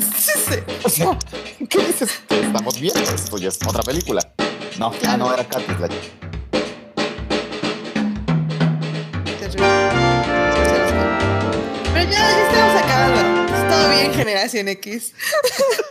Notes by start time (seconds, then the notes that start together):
0.02 high tom
0.14 hi-hat pedal
0.35 snare
0.47 floor tom
0.68 snare
0.80 hi-hat pedal
1.00 floor tom
1.12 kick
1.33 snare
1.45 hi-hat pedal
1.77 snare
2.10 hi-hat pedal
2.31 snare
2.42 high tom
2.75 hi-hat pedal
2.95 snare
3.08 floor tom
3.40 hi-hat pedal
3.61 floor tom
3.73 kick
3.94 kick
4.06 hi-hat pedal
4.39 snare
4.59 snare
4.71 hi-hat pedal
4.91 snare
5.04 high tom
5.24 snare
5.36 hi-hat pedal
5.57 snare
5.69 floor tom
5.89 snare
6.01 hi-hat pedal
6.22 floor tom
6.33 kick
6.53 snare
6.65 hi-hat pedal
6.97 snare
7.18 kick
7.30 snare, hi-hat pedal
7.50 snare
7.63 snare
7.83 snare
7.95 hi-hat pedal, high tom
8.16 kick
8.28 mid tom
8.49 snare
8.60 hi-hat pedal, mid tom
8.81 snare
8.93 snare
9.13 floor tom
9.25 snare, hi-hat pedal
9.46 kick
9.57 G1 G2 C3 F3 G3 A#3 C4 D4 F4 G4 A#4, ride
9.61 D5 G5
9.90 C2 G2 F3 A#3 C4 D4 F4 A4 F5, hi-hat pedal, ride
9.94 D4 A#4
10.11 ride
10.23 A#1 G2 F3 A#3 C4 D4 F4 A4 D5, snare, ride
10.43 kick
10.55 D2 G2 F3 G3 A#3 C4 F4 A4, hi-hat pedal, ride
10.66 A#1
10.76 G1, ride
10.87 E2 D3 E3 G3 A#3 D4 E4 G4 A#4 E5, ride
11.08 muted upright bass stroke
11.20 G2 E3 A#3 D4 G4, hi-hat pedal, ride
11.40 G3 A#3 C#4 E4 A4, ride
11.52 A2 C#3 G3 A#3 C#4 G4, ride
11.73 snare
11.84 E2 A2 G3 A#3 C#4, hi-hat pedal, ride
12.15 D2 C3 D3 F3 A3 C4 F4 G#5, ride
12.19 F4 C5 D5 A5
12.38 muted upright bass stroke
12.50 F2 C3 D3 F3 A3 C4 D4 F4 A4 C5 A5, hi-hat pedal, ride
12.54 F4 D5
12.70 muted upright bass stroke
12.82 C2 D3 A3 C4 D4 F4 A4 C5 F5, snare, ride
13.03 kick
13.15 A1 D3 F3 A3 C4 D4 F4 A4, hi-hat pedal, ride
13.35 ride
13.47 G1 C3 G3 A#3 C4 D4 F4 G4 A#4 D5, ride
13.51 F4 A#4 G5
13.80 D2 G3 A#3 C4 F4 A#4, hi-hat pedal, ride
14.12 C2 C3 E3 A#3 C4 E4 G4, ride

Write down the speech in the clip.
sí. O sea, ¿qué dices que estamos viendo? Esto ya es otra película. No, ah, no, era Katis la. Sí, no, horrible. Terrible. Se nos cayó. Pero ya, ya estamos acabando. Todo bien, Generación X.